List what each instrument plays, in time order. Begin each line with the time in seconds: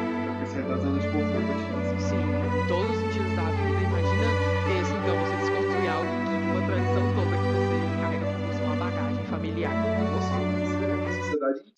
Already playing: double bass section G2, viola section B3, cello section E4, violin section A4 E5
0.60 double bass section F#2, viola section A3, violin section D5
0.97 cello section D4, violin section D5
1.35 cello section E4, violin section E5
1.71 viola section B3, cello section D4, violin section B4 D5
2.44 cello section B4, violin section B5
2.81 viola section A3, cello section A4, violin section A4 A5
3.55 cello section G4, violin section G5
3.92 viola section D4, cello section B4, violin section D5 B5
4.64 cello section A4, violin section A5
5.00 double bass section G2, cello section G4, violin section B4 G5
5.72 cello section F#4, violin section F#5
6.07 viola section B3, cello section E4, violin section B4 E5
6.77 cello section F#4, violin section F#5
7.13 cello section G4, violin section G5
7.86 cello section E4, violin section E5
8.22 viola section B3, cello section D4, violin section D5
9.28 double bass section F#2, viola section A3, violin section D5
9.62 cello section E4, violin section E5
9.98 cello section F#4, violin section F#5
10.35 viola section F#3, cello section D4, violin section D5
11.06 cello section B4, violin section B5